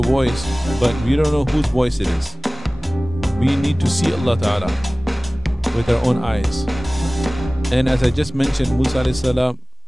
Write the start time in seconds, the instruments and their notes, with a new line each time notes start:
Already playing: sub bass C2
0.02 reed electric piano E3 C4 D4, kick, closed hi-hat
0.07 reed electric piano G4
0.27 snare
0.43 sub bass C2, open hi-hat
0.61 reed electric piano E3 C4
0.67 reed electric piano D4 G4
0.84 snare, closed hi-hat
1.06 sub bass C2
1.24 closed hi-hat
1.46 sub bass G1, snare
1.64 kick, closed hi-hat
1.86 sub bass G1
2.04 sub bass C2, snare, closed hi-hat
2.25 closed hi-hat
2.44 snare, closed hi-hat
2.65 kick
2.82 sub bass E2, reed electric piano E3 C4 D4, closed hi-hat
2.86 reed electric piano G4
3.22 sub bass F2, reed electric piano F3 G#3 C4, kick, closed hi-hat
3.27 reed electric piano G4
3.47 snare
3.64 sub bass F2, closed hi-hat
3.82 reed electric piano F3 G#3, closed hi-hat
3.88 reed electric piano C4 G4
4.04 snare, closed hi-hat
4.26 sub bass F2
4.43 snare, closed hi-hat
4.66 sub bass C2, snare
4.84 closed hi-hat
5.07 snare
5.24 closed hi-hat
5.46 sub bass C2, kick
5.64 snare, closed hi-hat
5.86 sub bass C2, snare
6.02 reed electric piano F3 G#3 C4, closed hi-hat
6.07 reed electric piano G4
6.26 sub bass C2
6.42 reed electric piano E3 C4 D4, kick, closed hi-hat
6.47 reed electric piano G4
6.68 snare
6.84 sub bass C2, open hi-hat
7.02 reed electric piano E3 C4
7.08 reed electric piano D4 G4
7.24 snare, closed hi-hat
7.46 sub bass C2
7.65 closed hi-hat
7.86 sub bass G1, snare
8.04 sub bass E2, kick, closed hi-hat
8.44 sub bass G1, snare, closed hi-hat
8.62 reed electric piano E3 C4, closed hi-hat
8.66 sub bass C2, reed electric piano D4
8.71 reed electric piano G4
8.84 snare, closed hi-hat
9.05 kick
9.24 closed hi-hat